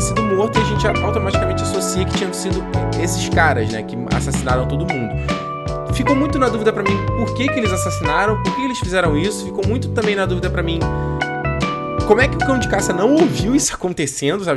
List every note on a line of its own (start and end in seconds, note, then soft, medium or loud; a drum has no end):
0.00 0.24 B1 medium
0.00 0.56 A2 loud
0.00 1.31 B2 medium
0.00 0.53 C#3 medium
0.00 0.53 G3 medium
0.00 0.53 A3 medium
0.00 0.56 A3 loud
0.00 0.57 C#4 loud
0.00 0.57 G4 loud
0.00 0.56 B4 loud
0.00 0.16 D5 medium
0.16 0.55 C#5 medium
0.16 closed hi-hat medium
0.54 0.88 C#2 loud
0.54 1.26 C#3 medium
0.54 1.26 G#3 medium
0.54 1.33 B3 medium
0.54 1.33 D4 medium
0.54 1.26 D4 medium
0.54 1.33 F4 medium
0.54 1.26 F4 medium
0.54 0.89 B4 medium
0.54 1.27 B4 medium
0.54 snare loud
0.54 closed hi-hat medium
0.76 kick medium
0.89 0.94 F5 medium
0.95 1.27 F1 loud
0.95 1.34 D5 medium
0.95 closed hi-hat medium
1.33 1.67 F#1 loud
1.33 4.46 F#3 medium
1.33 2.57 F#3 medium
1.33 4.46 C#4 medium
1.33 2.57 C#4 medium
1.33 4.46 E4 medium
1.33 2.58 E4 medium
1.33 1.42 G4 medium
1.33 4.46 A4 medium
1.33 3.67 E5 loud
1.33 2.58 F#5 loud
1.33 kick loud
1.33 closed hi-hat medium
1.41 2.61 A4 medium
1.74 closed hi-hat medium
1.96 2.10 E1 medium
2.13 snare loud
2.13 closed hi-hat medium
2.51 muted fingered electric bass stroke soft
2.51 kick medium
2.51 closed hi-hat medium
2.74 3.22 A1 loud
2.74 4.12 F#3 medium
2.74 4.13 C#4 medium
2.74 4.13 E4 medium
2.74 2.81 G#4 medium
2.74 4.13 F#5 medium
2.74 kick medium
2.74 closed hi-hat soft
2.82 4.16 A4 medium
2.93 closed hi-hat medium
3.32 3.66 G1 medium
3.32 kick loud
3.32 closed hi-hat medium
3.70 closed hi-hat medium
4.11 4.44 C#2 medium
4.11 snare medium
4.11 closed hi-hat medium
4.34 snare medium
4.49 4.83 D2 medium
4.49 5.56 D3 medium
4.49 5.56 D4 medium
4.49 5.57 F#4 medium
4.49 5.57 B4 medium
4.49 4.58 D#5 medium
4.49 kick loud
4.49 closed hi-hat medium
4.58 5.60 E5 loud
4.89 5.12 F#5 medium
4.89 closed hi-hat medium
5.12 5.27 C#2 medium
5.12 5.28 E5 medium
5.28 6.04 D5 medium
5.28 snare loud
5.28 closed hi-hat medium
5.66 6.39 D3 medium
5.66 6.39 D4 medium
5.66 6.40 F#4 medium
5.66 6.40 B4 medium
5.66 6.40 E5 medium
5.66 muted fingered electric bass stroke soft
5.66 kick medium
5.66 closed hi-hat medium
5.89 6.56 B1 medium
5.89 kick medium
6.07 6.85 C#5 medium
6.07 closed hi-hat medium
6.30 kick medium
6.46 6.86 D3 medium
6.46 6.87 D4 medium
6.46 6.87 F#4 medium
6.46 6.87 B4 medium
6.46 6.87 F#5 medium
6.46 closed hi-hat medium
6.86 7.53 G#1 medium
6.86 7.57 G#3 medium
6.86 7.58 D#4 medium
6.86 7.58 G4 medium
6.86 7.58 A#4 medium
6.86 7.44 C5 medium
6.86 7.58 C5 medium
6.86 snare medium
6.86 closed hi-hat medium
7.08 kick medium
7.27 closed hi-hat medium
7.48 7.64 D#5 medium
7.65 7.99 G1 loud
7.65 8.05 D5 medium
7.65 kick loud
7.65 closed hi-hat medium
8.04 8.80 B4 medium
8.04 kick medium
8.04 closed hi-hat medium
8.28 8.42 B1 medium
8.45 snare medium
8.45 closed hi-hat medium
8.82 muted fingered electric bass stroke soft
8.82 kick medium
8.82 closed hi-hat medium
9.05 9.20 A1 medium
9.05 10.44 G3 medium
9.05 10.44 D4 medium
9.05 10.02 F#4 medium
9.05 10.03 A4 medium
9.05 10.03 B4 medium
9.05 kick medium
9.24 closed hi-hat medium
9.46 muted fingered electric bass stroke soft
9.63 9.97 G1 medium
9.63 kick medium
9.63 closed hi-hat medium
10.02 snare loud
10.02 closed hi-hat medium
10.25 10.40 B1 medium
10.25 10.42 A4 medium
10.25 10.41 D5 medium
10.42 10.75 C#2 medium
10.42 10.63 G4 medium
10.42 10.63 C#5 medium
10.42 closed hi-hat medium
10.65 10.81 F#4 medium
10.65 10.82 B4 medium
10.81 11.15 D2 loud
10.81 11.88 D3 loud
10.81 13.64 D3 medium
10.81 13.64 A3 medium
10.81 13.64 B3 medium
10.81 11.88 D4 medium
10.81 11.88 E4 medium
10.81 13.64 F#4 medium
10.81 11.89 F#4 medium
10.81 11.89 B4 loud
10.81 kick loud
10.81 closed hi-hat medium
11.21 11.44 F#5 medium
11.21 closed hi-hat medium
11.44 11.58 C#2 medium
11.44 11.60 E5 medium
11.61 12.41 D5 medium
11.61 snare loud
11.61 closed hi-hat medium
11.98 12.71 D3 medium
11.98 12.71 D4 medium
11.98 12.71 E4 medium
11.98 12.71 F#4 medium
11.98 12.72 B4 medium
11.98 muted fingered electric bass stroke soft
11.98 kick medium
11.98 closed hi-hat medium
12.21 12.88 B1 medium
12.21 kick medium
12.40 13.64 F#5 medium
12.40 closed hi-hat medium
12.61 kick medium
12.78 13.64 D3 medium
12.78 13.64 D4 medium
12.78 13.64 E4 medium
12.78 12.86 F4 medium
12.78 13.64 B4 medium
12.78 closed hi-hat medium
12.86 13.64 F#4 medium
13.17 snare loud
13.17 closed hi-hat medium
13.39 kick medium
13.59 closed hi-hat medium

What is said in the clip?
sido morto, e a gente automaticamente associa que tinham sido esses caras, né, que assassinaram todo mundo. Ficou muito na dúvida para mim por que, que eles assassinaram, por que eles fizeram isso, ficou muito também na dúvida para mim como é que o Cão de Caça não ouviu isso acontecendo, sabe?